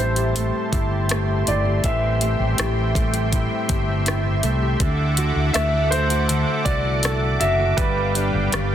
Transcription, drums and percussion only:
0.16 closed hi-hat soft
0.36 closed hi-hat medium
0.73 kick medium
0.73 closed hi-hat medium
1.09 cross-stick medium
1.09 closed hi-hat medium
1.47 closed hi-hat soft
1.84 kick medium
1.84 closed hi-hat medium
2.21 closed hi-hat medium
2.58 cross-stick medium
2.58 closed hi-hat medium
2.95 kick medium
2.95 closed hi-hat medium
3.14 closed hi-hat soft
3.33 kick medium
3.33 closed hi-hat medium
3.69 kick medium
3.69 closed hi-hat medium
4.06 cross-stick medium
4.06 closed hi-hat medium
4.43 closed hi-hat soft
4.80 kick loud
4.80 closed hi-hat medium
5.17 closed hi-hat medium
5.54 cross-stick loud
5.54 closed hi-hat medium
5.92 closed hi-hat medium
6.10 closed hi-hat soft
6.29 closed hi-hat medium
6.66 kick medium
6.66 closed hi-hat medium
7.03 cross-stick medium
7.03 closed hi-hat medium
7.41 closed hi-hat medium
7.78 kick loud
7.78 closed hi-hat medium
8.15 closed hi-hat medium
8.52 cross-stick loud
8.52 closed hi-hat medium

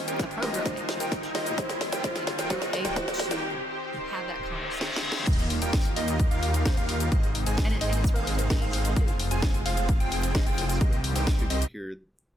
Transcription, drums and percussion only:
0.08 closed hi-hat medium
0.08 shaker medium
0.19 kick loud
0.19 snare medium
0.19 closed hi-hat medium
0.19 shaker medium
0.31 closed hi-hat soft
0.31 shaker soft
0.43 snare medium
0.43 open hi-hat loud
0.54 closed hi-hat medium
0.54 shaker medium
0.66 kick loud
0.66 snare medium
0.66 closed hi-hat medium
0.66 shaker medium
0.77 closed hi-hat soft
0.77 shaker soft
0.89 snare medium
0.89 open hi-hat loud
1.00 closed hi-hat medium
1.00 shaker medium
1.12 kick loud
1.12 snare medium
1.12 closed hi-hat medium
1.12 shaker medium
1.23 closed hi-hat soft
1.23 shaker soft
1.35 snare medium
1.35 open hi-hat loud
1.46 closed hi-hat medium
1.46 shaker medium
1.58 kick loud
1.58 snare medium
1.58 closed hi-hat medium
1.58 shaker medium
1.69 snare medium
1.69 closed hi-hat soft
1.69 shaker soft
1.81 snare medium
1.81 open hi-hat loud
1.92 snare medium
1.92 closed hi-hat medium
1.92 shaker medium
2.04 kick loud
2.04 snare medium
2.04 closed hi-hat medium
2.04 shaker medium
2.16 snare medium
2.16 closed hi-hat soft
2.16 shaker soft
2.27 snare loud
2.27 open hi-hat loud
2.39 snare medium
2.39 closed hi-hat medium
2.39 shaker medium
2.50 kick loud
2.50 snare loud
2.50 closed hi-hat medium
2.50 shaker medium
2.62 snare medium
2.62 closed hi-hat soft
2.62 shaker soft
2.73 snare loud
2.73 open hi-hat loud
2.85 snare medium
2.85 closed hi-hat medium
2.85 shaker medium
2.96 kick loud
2.96 snare loud
2.96 closed hi-hat medium
2.96 shaker medium
3.08 snare medium
3.08 closed hi-hat soft
3.08 shaker soft
3.19 snare loud
3.19 open hi-hat loud
3.31 snare medium
3.31 closed hi-hat medium
3.31 shaker medium
4.81 snare medium
4.96 snare medium
5.12 snare medium
5.27 kick loud
5.27 closed hi-hat medium
5.27 crash loud
5.27 shaker medium
5.39 closed hi-hat soft
5.39 shaker soft
5.50 open hi-hat loud
5.62 closed hi-hat medium
5.62 shaker medium
5.73 kick loud
5.73 snare loud
5.73 closed hi-hat medium
5.73 shaker medium
5.85 closed hi-hat soft
5.85 shaker soft
5.96 open hi-hat loud
6.08 closed hi-hat medium
6.08 shaker medium
6.20 kick loud
6.20 closed hi-hat medium
6.20 shaker medium
6.31 closed hi-hat soft
6.31 shaker soft
6.43 open hi-hat loud
6.54 closed hi-hat medium
6.54 shaker medium
6.66 kick loud
6.66 snare loud
6.66 closed hi-hat medium
6.66 shaker medium
6.77 closed hi-hat soft
6.77 shaker soft
6.89 open hi-hat loud
7.00 closed hi-hat medium
7.00 shaker medium
7.12 kick loud
7.12 closed hi-hat medium
7.12 shaker medium
7.23 closed hi-hat soft
7.23 shaker soft
7.35 open hi-hat loud
7.46 closed hi-hat medium
7.46 shaker medium
7.58 kick loud
7.58 snare loud
7.58 closed hi-hat medium
7.58 shaker medium
7.70 closed hi-hat soft
7.70 shaker soft
7.81 open hi-hat loud
7.93 closed hi-hat medium
7.93 shaker medium
8.04 kick loud
8.04 closed hi-hat medium
8.04 shaker medium
8.16 closed hi-hat soft
8.16 shaker soft
8.27 open hi-hat loud
8.39 closed hi-hat medium
8.39 shaker medium
8.50 kick loud
8.50 snare loud
8.50 closed hi-hat medium
8.50 shaker medium
8.62 closed hi-hat soft
8.62 shaker soft
8.73 open hi-hat loud
8.85 closed hi-hat medium
8.85 shaker medium
8.96 kick loud
8.96 closed hi-hat soft
8.96 shaker medium
9.08 closed hi-hat soft
9.08 shaker soft
9.20 open hi-hat loud
9.31 closed hi-hat medium
9.31 shaker medium
9.42 kick loud
9.42 snare loud
9.42 closed hi-hat medium
9.42 shaker medium
9.54 closed hi-hat soft
9.54 shaker soft
9.66 open hi-hat loud
9.77 closed hi-hat medium
9.77 shaker medium
9.89 kick loud
9.89 closed hi-hat medium
9.89 shaker medium
10.00 closed hi-hat soft
10.00 shaker soft
10.12 open hi-hat loud
10.23 closed hi-hat soft
10.23 shaker medium
10.35 kick loud
10.35 snare loud
10.35 closed hi-hat soft
10.35 shaker medium
10.47 closed hi-hat soft
10.47 shaker soft
10.58 open hi-hat loud
10.70 closed hi-hat medium
10.70 shaker medium
10.81 kick loud
10.81 closed hi-hat soft
10.81 shaker medium
10.93 closed hi-hat soft
10.93 shaker soft
11.04 open hi-hat loud
11.16 open hi-hat medium
11.16 shaker medium
11.27 kick loud
11.27 snare loud
11.27 closed hi-hat medium
11.27 shaker medium
11.39 closed hi-hat soft
11.39 shaker soft
11.50 open hi-hat loud
11.62 closed hi-hat medium
11.62 shaker medium

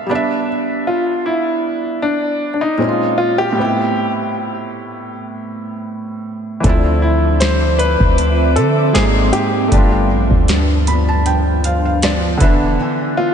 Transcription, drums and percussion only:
6.64 kick loud
6.64 closed hi-hat medium
7.41 snare loud
7.41 closed hi-hat medium
7.79 closed hi-hat medium
8.00 kick medium
8.18 closed hi-hat medium
8.56 closed hi-hat medium
8.95 snare loud
8.95 closed hi-hat medium
9.33 closed hi-hat medium
9.72 kick loud
9.72 closed hi-hat medium
10.31 kick medium
10.48 snare loud
10.48 closed hi-hat medium
10.87 closed hi-hat medium
11.26 closed hi-hat medium
11.64 closed hi-hat medium
12.02 snare loud
12.02 closed hi-hat medium
12.40 kick loud
12.40 closed hi-hat medium

